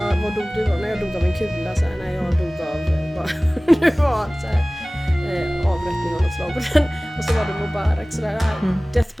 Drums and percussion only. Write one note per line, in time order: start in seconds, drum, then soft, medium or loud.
0.10 kick medium
0.66 kick medium
1.21 kick medium
1.77 kick loud
2.32 kick loud
2.87 kick medium
3.42 kick medium
3.98 kick loud
4.53 kick loud
5.08 kick loud
5.63 kick medium
6.19 kick loud
6.74 kick loud
7.29 kick loud
7.29 clap loud
7.85 kick loud
8.41 kick loud
8.41 clap loud
8.96 kick loud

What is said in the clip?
ah, vad dog du av? Nej, jag dog av en kula. Så här, Nej, jag dog av eh, vad det var. Så här, eh, avrättning av något slag. Och, den, och så var det Mubarak sådär, ah, Mm. Death